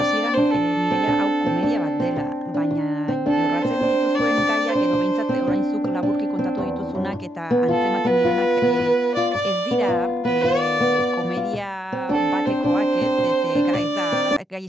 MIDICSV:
0, 0, Header, 1, 3, 480
1, 0, Start_track
1, 0, Tempo, 551978
1, 447, Time_signature, 4, 2, 24, 8
1, 12493, End_track
2, 0, Start_track
2, 0, Title_t, "Fiddle"
2, 0, Program_c, 0, 110
2, 0, Note_on_c, 0, 74, 106
2, 295, Note_on_c, 0, 72, 89
2, 309, Note_off_c, 0, 74, 0
2, 449, Note_on_c, 0, 69, 94
2, 462, Note_off_c, 0, 72, 0
2, 1888, Note_off_c, 0, 69, 0
2, 2855, Note_on_c, 0, 69, 84
2, 3149, Note_on_c, 0, 72, 98
2, 3162, Note_off_c, 0, 69, 0
2, 3614, Note_on_c, 0, 74, 103
2, 3627, Note_off_c, 0, 72, 0
2, 4081, Note_on_c, 0, 72, 88
2, 4094, Note_off_c, 0, 74, 0
2, 4741, Note_off_c, 0, 72, 0
2, 6707, Note_on_c, 0, 69, 81
2, 7007, Note_on_c, 0, 71, 97
2, 7020, Note_off_c, 0, 69, 0
2, 7950, Note_off_c, 0, 71, 0
2, 7955, Note_on_c, 0, 74, 91
2, 8105, Note_off_c, 0, 74, 0
2, 8114, Note_on_c, 0, 74, 99
2, 8563, Note_off_c, 0, 74, 0
2, 8911, Note_on_c, 0, 71, 89
2, 9056, Note_on_c, 0, 74, 107
2, 9069, Note_off_c, 0, 71, 0
2, 9870, Note_off_c, 0, 74, 0
2, 10531, Note_on_c, 0, 69, 75
2, 10833, Note_on_c, 0, 72, 82
2, 10846, Note_off_c, 0, 69, 0
2, 10992, Note_off_c, 0, 72, 0
2, 10997, Note_on_c, 0, 72, 102
2, 11945, Note_on_c, 0, 74, 107
2, 11958, Note_off_c, 0, 72, 0
2, 12493, Note_off_c, 0, 74, 0
2, 12493, End_track
3, 0, Start_track
3, 0, Title_t, "Steel-string acoustic guitar"
3, 0, Program_c, 1, 25
3, 0, Note_on_c, 1, 38, 73
3, 0, Note_on_c, 1, 60, 55
3, 0, Note_on_c, 1, 62, 53
3, 321, Note_off_c, 1, 62, 0
3, 324, Note_on_c, 1, 62, 59
3, 428, Note_off_c, 1, 38, 0
3, 469, Note_on_c, 1, 38, 73
3, 495, Note_off_c, 1, 60, 0
3, 790, Note_on_c, 1, 60, 59
3, 816, Note_off_c, 1, 62, 0
3, 906, Note_off_c, 1, 38, 0
3, 932, Note_on_c, 1, 38, 73
3, 939, Note_on_c, 1, 62, 61
3, 1267, Note_off_c, 1, 60, 0
3, 1271, Note_on_c, 1, 60, 57
3, 1378, Note_off_c, 1, 38, 0
3, 1414, Note_on_c, 1, 38, 70
3, 1415, Note_off_c, 1, 62, 0
3, 1419, Note_on_c, 1, 62, 59
3, 1732, Note_off_c, 1, 60, 0
3, 1736, Note_on_c, 1, 60, 57
3, 1859, Note_off_c, 1, 38, 0
3, 1882, Note_on_c, 1, 38, 76
3, 2208, Note_off_c, 1, 62, 0
3, 2211, Note_on_c, 1, 62, 58
3, 2333, Note_off_c, 1, 38, 0
3, 2353, Note_on_c, 1, 38, 74
3, 2379, Note_off_c, 1, 60, 0
3, 2679, Note_on_c, 1, 60, 61
3, 2705, Note_off_c, 1, 62, 0
3, 2808, Note_off_c, 1, 38, 0
3, 2833, Note_on_c, 1, 38, 71
3, 2837, Note_on_c, 1, 62, 60
3, 3167, Note_off_c, 1, 60, 0
3, 3170, Note_on_c, 1, 60, 61
3, 3288, Note_off_c, 1, 38, 0
3, 3315, Note_on_c, 1, 38, 70
3, 3321, Note_off_c, 1, 62, 0
3, 3325, Note_on_c, 1, 62, 58
3, 3637, Note_off_c, 1, 60, 0
3, 3647, Note_on_c, 1, 60, 57
3, 3768, Note_off_c, 1, 38, 0
3, 3805, Note_on_c, 1, 38, 78
3, 4129, Note_off_c, 1, 62, 0
3, 4132, Note_on_c, 1, 62, 58
3, 4253, Note_off_c, 1, 38, 0
3, 4265, Note_off_c, 1, 60, 0
3, 4287, Note_on_c, 1, 38, 73
3, 4601, Note_on_c, 1, 60, 58
3, 4627, Note_off_c, 1, 62, 0
3, 4733, Note_off_c, 1, 38, 0
3, 4760, Note_on_c, 1, 38, 72
3, 4762, Note_on_c, 1, 62, 57
3, 5070, Note_off_c, 1, 60, 0
3, 5080, Note_on_c, 1, 60, 56
3, 5210, Note_off_c, 1, 38, 0
3, 5238, Note_off_c, 1, 62, 0
3, 5240, Note_on_c, 1, 38, 72
3, 5242, Note_on_c, 1, 62, 55
3, 5544, Note_off_c, 1, 60, 0
3, 5554, Note_on_c, 1, 60, 55
3, 5690, Note_off_c, 1, 38, 0
3, 5719, Note_on_c, 1, 40, 60
3, 6038, Note_off_c, 1, 40, 0
3, 6042, Note_on_c, 1, 42, 60
3, 6177, Note_off_c, 1, 60, 0
3, 6196, Note_off_c, 1, 42, 0
3, 6200, Note_on_c, 1, 43, 75
3, 6527, Note_on_c, 1, 59, 58
3, 6648, Note_off_c, 1, 43, 0
3, 6678, Note_off_c, 1, 62, 0
3, 6682, Note_on_c, 1, 65, 61
3, 6683, Note_on_c, 1, 43, 72
3, 6994, Note_off_c, 1, 59, 0
3, 6997, Note_on_c, 1, 59, 59
3, 7130, Note_off_c, 1, 43, 0
3, 7160, Note_on_c, 1, 43, 69
3, 7166, Note_off_c, 1, 65, 0
3, 7170, Note_on_c, 1, 65, 60
3, 7479, Note_off_c, 1, 59, 0
3, 7495, Note_on_c, 1, 59, 56
3, 7608, Note_off_c, 1, 43, 0
3, 7645, Note_on_c, 1, 43, 71
3, 7962, Note_off_c, 1, 65, 0
3, 7972, Note_on_c, 1, 65, 59
3, 8091, Note_off_c, 1, 43, 0
3, 8106, Note_off_c, 1, 65, 0
3, 8107, Note_off_c, 1, 59, 0
3, 8125, Note_on_c, 1, 43, 78
3, 8442, Note_on_c, 1, 59, 59
3, 8571, Note_off_c, 1, 43, 0
3, 8592, Note_on_c, 1, 43, 71
3, 8597, Note_on_c, 1, 65, 58
3, 8900, Note_off_c, 1, 59, 0
3, 8911, Note_on_c, 1, 59, 61
3, 9044, Note_off_c, 1, 43, 0
3, 9068, Note_on_c, 1, 43, 73
3, 9070, Note_off_c, 1, 65, 0
3, 9080, Note_on_c, 1, 65, 59
3, 9385, Note_off_c, 1, 59, 0
3, 9395, Note_on_c, 1, 59, 61
3, 9522, Note_off_c, 1, 43, 0
3, 9554, Note_on_c, 1, 43, 76
3, 9873, Note_off_c, 1, 65, 0
3, 9883, Note_on_c, 1, 65, 59
3, 10006, Note_off_c, 1, 43, 0
3, 10018, Note_off_c, 1, 59, 0
3, 10022, Note_off_c, 1, 65, 0
3, 10029, Note_on_c, 1, 38, 74
3, 10369, Note_on_c, 1, 60, 60
3, 10483, Note_off_c, 1, 38, 0
3, 10513, Note_on_c, 1, 38, 74
3, 10518, Note_on_c, 1, 62, 58
3, 10839, Note_off_c, 1, 60, 0
3, 10842, Note_on_c, 1, 60, 57
3, 10966, Note_off_c, 1, 38, 0
3, 10991, Note_on_c, 1, 38, 69
3, 10994, Note_off_c, 1, 62, 0
3, 10998, Note_on_c, 1, 62, 57
3, 11306, Note_off_c, 1, 60, 0
3, 11316, Note_on_c, 1, 60, 55
3, 11446, Note_off_c, 1, 38, 0
3, 11465, Note_on_c, 1, 38, 72
3, 11774, Note_off_c, 1, 62, 0
3, 11785, Note_on_c, 1, 62, 57
3, 11924, Note_off_c, 1, 38, 0
3, 11935, Note_off_c, 1, 62, 0
3, 11941, Note_off_c, 1, 60, 0
3, 11950, Note_on_c, 1, 38, 77
3, 12280, Note_on_c, 1, 60, 58
3, 12407, Note_off_c, 1, 38, 0
3, 12441, Note_on_c, 1, 38, 73
3, 12445, Note_on_c, 1, 62, 58
3, 12493, Note_off_c, 1, 38, 0
3, 12493, Note_off_c, 1, 60, 0
3, 12493, Note_off_c, 1, 62, 0
3, 12493, End_track
0, 0, End_of_file